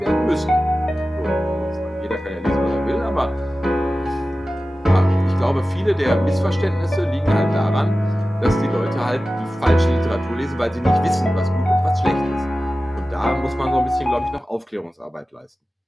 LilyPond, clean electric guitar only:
\new Staff \with { instrumentName = "Clean electric guitar" } { \time 6/8 \key cis \phrygian \tempo 4. = 50 r8 fis''8 dis''8 cis''4 b'8 | cis''2~ cis''8 r8 | \key fis \minor r4. cis''8 b'8 d''8 | e''2~ e''8 r8 |
r4. fis''8 e''8 fis''8 | gis''4. eis''8 fis''8 gis''8 | }